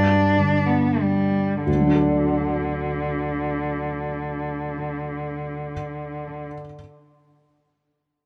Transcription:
0, 0, Header, 1, 3, 480
1, 0, Start_track
1, 0, Key_signature, 2, "major"
1, 0, Tempo, 500000
1, 7927, End_track
2, 0, Start_track
2, 0, Title_t, "Cello"
2, 0, Program_c, 0, 42
2, 0, Note_on_c, 0, 62, 57
2, 638, Note_on_c, 0, 59, 44
2, 652, Note_off_c, 0, 62, 0
2, 967, Note_on_c, 0, 55, 42
2, 981, Note_off_c, 0, 59, 0
2, 1586, Note_off_c, 0, 55, 0
2, 1591, Note_on_c, 0, 50, 39
2, 6186, Note_off_c, 0, 50, 0
2, 7927, End_track
3, 0, Start_track
3, 0, Title_t, "Felt piano"
3, 0, Program_c, 1, 0
3, 0, Note_on_c, 1, 43, 42
3, 11, Control_c, 1, 64, 127
3, 365, Note_on_c, 1, 50, 28
3, 1562, Note_off_c, 1, 43, 0
3, 1597, Note_off_c, 1, 50, 0
3, 1597, Note_on_c, 1, 38, 29
3, 1624, Control_c, 1, 64, 0
3, 1662, Note_on_c, 1, 50, 28
3, 1730, Note_on_c, 1, 54, 27
3, 1795, Note_on_c, 1, 62, 28
3, 1801, Control_c, 1, 64, 127
3, 1868, Note_on_c, 1, 69, 29
3, 1930, Note_on_c, 1, 74, 27
3, 5500, Control_c, 1, 64, 0
3, 6192, Note_off_c, 1, 38, 0
3, 6256, Note_off_c, 1, 50, 0
3, 6324, Note_off_c, 1, 54, 0
3, 6390, Note_off_c, 1, 62, 0
3, 6462, Note_off_c, 1, 69, 0
3, 6525, Note_off_c, 1, 74, 0
3, 7927, End_track
0, 0, End_of_file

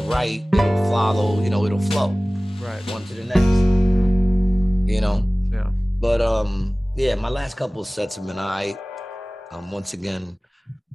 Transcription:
0, 0, Header, 1, 6, 480
1, 0, Start_track
1, 0, Tempo, 1351351
1, 677, Tempo, 1442308
1, 1157, Time_signature, 4, 2, 24, 8
1, 1157, Tempo, 1474201
1, 3301, End_track
2, 0, Start_track
2, 0, Title_t, "Hollow-body jazz guitar"
2, 0, Program_c, 0, 26
2, 0, Note_on_c, 0, 51, 38
2, 0, Note_on_c, 0, 73, 48
2, 0, Note_on_c, 0, 79, 54
2, 0, Note_on_c, 0, 82, 71
2, 186, Note_off_c, 0, 73, 0
2, 188, Note_off_c, 0, 79, 0
2, 188, Note_on_c, 0, 55, 45
2, 192, Note_off_c, 0, 51, 0
2, 204, Note_on_c, 0, 59, 46
2, 208, Note_off_c, 0, 82, 0
2, 208, Note_on_c, 0, 74, 58
2, 209, Note_on_c, 0, 83, 83
2, 211, Note_on_c, 0, 77, 63
2, 218, Note_on_c, 0, 65, 49
2, 226, Note_off_c, 0, 83, 0
2, 228, Note_on_c, 0, 69, 47
2, 1152, Note_off_c, 0, 74, 0
2, 1153, Note_off_c, 0, 77, 0
2, 1155, Note_off_c, 0, 55, 0
2, 1159, Note_on_c, 0, 54, 48
2, 1163, Note_off_c, 0, 59, 0
2, 1163, Note_on_c, 0, 58, 48
2, 1169, Note_off_c, 0, 65, 0
2, 1174, Note_off_c, 0, 69, 0
2, 2495, Note_off_c, 0, 54, 0
2, 2499, Note_off_c, 0, 58, 0
2, 3301, End_track
3, 0, Start_track
3, 0, Title_t, "Upright bass"
3, 0, Program_c, 1, 32
3, 201, Note_on_c, 1, 43, 66
3, 1148, Note_off_c, 1, 43, 0
3, 1158, Note_on_c, 1, 30, 66
3, 2481, Note_off_c, 1, 30, 0
3, 3301, End_track
4, 0, Start_track
4, 0, Title_t, "Cymbal swell"
4, 1487, Note_on_c, 9, 59, 33
4, 2985, Note_off_c, 9, 59, 0
4, 3301, End_track
5, 0, Start_track
5, 0, Title_t, "Muted upright bass strokes"
5, 46, Note_on_c, 9, 29, 30
5, 82, Note_off_c, 9, 29, 0
5, 3301, End_track
6, 0, Start_track
6, 0, Title_t, "Drums"
6, 36, Note_on_c, 9, 38, 21
6, 71, Note_off_c, 9, 38, 0
6, 193, Note_on_c, 9, 25, 28
6, 676, Note_off_c, 9, 25, 0
6, 676, Note_on_c, 9, 25, 32
6, 676, Note_on_c, 9, 38, 42
6, 676, Note_on_c, 9, 44, 47
6, 710, Note_off_c, 9, 38, 0
6, 710, Note_off_c, 9, 44, 0
6, 998, Note_on_c, 9, 38, 23
6, 1031, Note_off_c, 9, 38, 0
6, 1157, Note_on_c, 9, 36, 45
6, 1161, Note_on_c, 9, 49, 48
6, 1190, Note_off_c, 9, 36, 0
6, 1193, Note_off_c, 9, 49, 0
6, 1387, Note_off_c, 9, 25, 0
6, 3301, End_track
0, 0, End_of_file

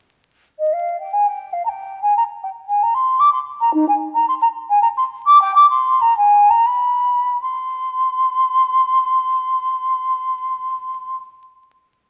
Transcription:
0, 0, Header, 1, 2, 480
1, 0, Start_track
1, 0, Key_signature, -3, "minor"
1, 0, Tempo, 525855
1, 533, Time_signature, 3, 2, 24, 8
1, 3401, Tempo, 545951
1, 4361, Tempo, 591716
1, 5321, Tempo, 650759
1, 5801, Tempo, 733496
1, 6761, Tempo, 715990
1, 9424, End_track
2, 0, Start_track
2, 0, Title_t, "Flute"
2, 0, Program_c, 0, 73
2, 540, Note_on_c, 0, 75, 70
2, 662, Note_on_c, 0, 77, 67
2, 676, Note_off_c, 0, 75, 0
2, 904, Note_off_c, 0, 77, 0
2, 915, Note_on_c, 0, 79, 63
2, 1027, Note_on_c, 0, 80, 72
2, 1040, Note_off_c, 0, 79, 0
2, 1156, Note_on_c, 0, 79, 70
2, 1170, Note_off_c, 0, 80, 0
2, 1391, Note_on_c, 0, 77, 67
2, 1405, Note_off_c, 0, 79, 0
2, 1500, Note_off_c, 0, 77, 0
2, 1505, Note_on_c, 0, 82, 59
2, 1537, Note_on_c, 0, 79, 65
2, 1546, Note_off_c, 0, 82, 0
2, 1838, Note_off_c, 0, 79, 0
2, 1844, Note_on_c, 0, 80, 61
2, 1969, Note_off_c, 0, 80, 0
2, 1978, Note_on_c, 0, 82, 69
2, 2032, Note_off_c, 0, 82, 0
2, 2219, Note_on_c, 0, 79, 69
2, 2273, Note_off_c, 0, 79, 0
2, 2451, Note_on_c, 0, 80, 65
2, 2580, Note_on_c, 0, 82, 73
2, 2594, Note_off_c, 0, 80, 0
2, 2685, Note_on_c, 0, 84, 81
2, 2698, Note_off_c, 0, 82, 0
2, 2916, Note_on_c, 0, 86, 78
2, 2930, Note_off_c, 0, 84, 0
2, 3026, Note_off_c, 0, 86, 0
2, 3032, Note_on_c, 0, 84, 80
2, 3086, Note_off_c, 0, 84, 0
2, 3290, Note_on_c, 0, 82, 75
2, 3405, Note_off_c, 0, 82, 0
2, 3411, Note_on_c, 0, 63, 90
2, 3528, Note_off_c, 0, 63, 0
2, 3537, Note_on_c, 0, 80, 72
2, 3590, Note_off_c, 0, 80, 0
2, 3768, Note_on_c, 0, 82, 76
2, 3881, Note_off_c, 0, 82, 0
2, 3888, Note_on_c, 0, 84, 86
2, 3939, Note_off_c, 0, 84, 0
2, 4007, Note_on_c, 0, 82, 70
2, 4060, Note_off_c, 0, 82, 0
2, 4253, Note_on_c, 0, 80, 84
2, 4354, Note_off_c, 0, 80, 0
2, 4359, Note_on_c, 0, 82, 86
2, 4408, Note_off_c, 0, 82, 0
2, 4482, Note_on_c, 0, 84, 82
2, 4533, Note_off_c, 0, 84, 0
2, 4721, Note_on_c, 0, 86, 93
2, 4831, Note_off_c, 0, 86, 0
2, 4842, Note_on_c, 0, 79, 111
2, 4953, Note_off_c, 0, 79, 0
2, 4957, Note_on_c, 0, 86, 83
2, 5068, Note_off_c, 0, 86, 0
2, 5073, Note_on_c, 0, 84, 81
2, 5326, Note_on_c, 0, 82, 89
2, 5337, Note_off_c, 0, 84, 0
2, 5441, Note_off_c, 0, 82, 0
2, 5447, Note_on_c, 0, 80, 79
2, 5689, Note_on_c, 0, 82, 87
2, 5700, Note_off_c, 0, 80, 0
2, 5807, Note_on_c, 0, 83, 83
2, 5817, Note_off_c, 0, 82, 0
2, 6286, Note_off_c, 0, 83, 0
2, 6297, Note_on_c, 0, 84, 77
2, 8816, Note_off_c, 0, 84, 0
2, 9424, End_track
0, 0, End_of_file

